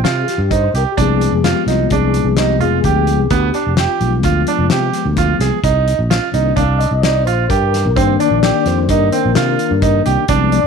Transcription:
0.04 0.24 C3 medium
0.04 0.37 F4 medium
0.04 snare loud
0.04 closed hi-hat medium
0.22 0.28 G#4 medium
0.28 0.53 G4 medium
0.28 snare soft
0.28 closed hi-hat medium
0.38 0.67 G2 medium
0.51 0.67 D#4 medium
0.51 0.74 C5 medium
0.51 kick medium
0.51 closed hi-hat medium
0.74 0.84 C2 medium
0.74 0.91 G4 medium
0.74 0.84 A#4 medium
0.74 closed hi-hat medium
0.92 0.98 G4 medium
0.97 1.27 C2 loud
0.97 3.27 F3 medium
0.97 3.27 G#3 soft
0.97 3.28 B3 medium
0.97 1.31 D4 medium
0.97 kick loud
0.97 closed hi-hat medium
1.02 1.48 G#4 medium
1.21 closed hi-hat medium
1.32 1.51 F1 medium
1.44 1.61 F4 medium
1.44 1.70 G4 medium
1.44 snare loud
1.44 closed hi-hat medium
1.66 1.86 C2 medium
1.66 1.84 D#4 medium
1.66 1.93 F4 medium
1.66 snare soft
1.66 closed hi-hat medium
1.90 2.20 C2 medium
1.90 2.25 D4 medium
1.90 2.40 G#4 medium
1.90 kick loud
1.90 closed hi-hat medium
2.14 closed hi-hat medium
2.24 2.61 C2 medium
2.37 2.54 D#4 medium
2.37 2.59 G4 medium
2.37 snare loud
2.37 closed hi-hat medium
2.60 2.79 F1 medium
2.60 2.77 F4 medium
2.60 3.33 G#4 medium
2.60 closed hi-hat medium
2.84 3.20 D2 medium
2.84 3.18 G4 medium
2.84 kick medium
2.84 closed hi-hat medium
3.07 closed hi-hat medium
3.20 3.29 C2 medium
3.30 3.50 D2 loud
3.30 3.47 B3 medium
3.30 3.75 G4 medium
3.30 kick loud
3.30 closed hi-hat medium
3.54 3.71 D4 medium
3.54 closed hi-hat medium
3.67 3.85 F1 medium
3.77 4.90 F4 medium
3.77 4.11 G4 medium
3.77 snare loud
3.77 closed hi-hat medium
4.00 4.24 B1 medium
4.00 5.59 F3 medium
4.00 5.60 G#3 soft
4.00 5.60 B3 medium
4.00 closed hi-hat medium
4.23 4.43 D2 medium
4.23 4.41 F4 medium
4.23 kick medium
4.23 snare soft
4.23 closed hi-hat medium
4.47 4.64 D4 medium
4.47 closed hi-hat medium
4.59 4.68 F1 medium
4.70 4.89 C3 medium
4.70 5.04 G4 medium
4.70 snare loud
4.70 closed hi-hat medium
4.93 snare soft
4.93 closed hi-hat medium
5.06 5.34 D2 medium
5.17 5.34 F4 medium
5.17 kick loud
5.17 snare soft
5.17 closed hi-hat medium
5.40 5.49 C2 medium
5.40 5.57 G#4 medium
5.40 snare soft
5.40 closed hi-hat medium
5.64 5.92 C2 medium
5.64 5.97 D#4 medium
5.64 kick loud
5.64 closed hi-hat medium
5.88 closed hi-hat medium
5.99 6.18 A#1 medium
6.10 6.27 F4 medium
6.10 snare loud
6.10 closed hi-hat medium
6.32 6.53 C2 medium
6.32 6.64 D#3 soft
6.32 6.64 A#3 soft
6.32 6.65 D4 medium
6.32 6.50 D#4 medium
6.32 closed hi-hat medium
6.56 6.85 C2 medium
6.56 6.90 D4 medium
6.56 6.80 F5 medium
6.56 kick loud
6.56 closed hi-hat medium
6.79 7.03 D#5 medium
6.79 closed hi-hat medium
6.91 7.27 C2 medium
7.02 7.20 D#4 medium
7.02 7.24 D5 loud
7.02 snare loud
7.02 closed hi-hat medium
7.25 7.46 A#1 medium
7.25 7.43 F4 medium
7.25 7.50 C5 medium
7.25 closed hi-hat medium
7.49 7.87 G2 medium
7.49 7.83 G4 medium
7.49 7.97 A#4 medium
7.49 kick loud
7.49 closed hi-hat medium
7.74 snare soft
7.74 closed hi-hat medium
7.86 7.95 C2 medium
7.96 8.15 G2 loud
7.96 10.25 D#3 medium
7.96 10.25 A#3 soft
7.96 8.13 C4 medium
7.96 10.26 D4 medium
7.96 8.07 C5 medium
7.96 kick loud
7.96 closed hi-hat medium
8.20 8.36 D4 medium
8.20 8.68 D5 loud
8.20 closed hi-hat medium
8.31 8.50 A#1 medium
8.43 8.76 G4 medium
8.43 snare loud
8.43 closed hi-hat medium
8.66 8.89 F2 medium
8.66 8.91 C5 medium
8.66 snare soft
8.66 closed hi-hat medium
8.89 9.08 G2 medium
8.89 9.07 D#4 medium
8.89 10.03 A#4 medium
8.89 kick loud
8.89 closed hi-hat medium
9.12 9.29 C4 medium
9.12 closed hi-hat medium
9.25 9.35 A#1 medium
9.35 9.55 C3 medium
9.35 9.69 F4 medium
9.35 snare loud
9.35 closed hi-hat medium
9.59 closed hi-hat medium
9.71 10.00 G2 medium
9.82 9.99 D#4 medium
9.82 kick loud
9.82 closed hi-hat medium
10.06 10.16 C2 medium
10.06 10.22 G4 medium
10.06 closed hi-hat medium
10.28 10.58 C2 loud
10.28 10.60 F3 medium
10.28 10.61 G#3 medium
10.28 10.61 B3 medium
10.28 10.62 D4 medium
10.28 kick loud
10.28 closed hi-hat medium
10.52 10.67 D5 loud
10.52 closed hi-hat medium

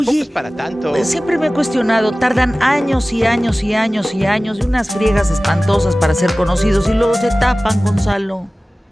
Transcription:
0.13 4.57 F3 medium
0.13 4.57 B3 medium
0.13 4.57 G4 medium
2.37 kick medium
2.54 high conga medium
2.81 high bongo soft
2.93 kick medium
3.21 low conga medium
3.37 high bongo soft
3.48 kick loud
3.48 high conga medium
4.05 high bongo medium
4.21 high conga medium
4.61 4.73 G1 medium
4.61 kick loud
4.61 shaker soft
4.78 shaker soft
4.89 5.04 G3 medium
4.89 5.75 D5 medium
4.89 shaker medium
5.05 5.40 G1 medium
5.05 5.16 G3 medium
5.05 shaker soft
5.17 5.33 G3 medium
5.17 kick loud
5.17 shaker soft
5.34 shaker soft
5.45 6.03 G2 medium
5.45 5.60 G3 medium
5.45 clap medium
5.45 shaker medium
5.62 5.68 F3 medium
5.62 shaker soft
5.73 5.89 G3 medium
5.73 6.31 B4 medium
5.73 kick loud
5.73 shaker soft
5.90 shaker soft
6.01 6.13 D2 medium
6.01 shaker medium
6.18 6.44 F3 medium
6.18 shaker soft
6.29 6.59 C5 medium
6.29 kick loud
6.29 clap medium
6.29 shaker soft
6.46 6.80 G1 medium
6.46 6.57 D3 medium
6.46 shaker soft
6.57 6.73 G4 medium
6.57 6.87 D5 loud
6.57 shaker medium
6.74 shaker soft
6.85 6.97 G1 loud
6.85 7.15 E5 loud
6.85 kick loud
6.85 shaker soft
7.02 shaker soft
7.13 7.29 G3 medium
7.13 7.69 F5 loud
7.13 shaker medium
7.30 7.64 G1 medium
7.30 7.40 G3 medium
7.30 shaker soft
7.41 7.57 G3 medium
7.41 kick medium
7.41 shaker soft
7.58 shaker soft
7.70 8.12 G2 medium
7.70 7.84 G3 medium
7.70 shaker medium
7.86 7.93 F3 medium
7.86 shaker soft
7.98 8.12 G3 medium
7.98 kick loud
7.98 shaker soft

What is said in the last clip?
tampoco es para tanto. Pues, siempre me he cuestionado, tardan años y años y años y años y unas friegas espantosas para ser conocidos y luego se tapan, Gonzalo.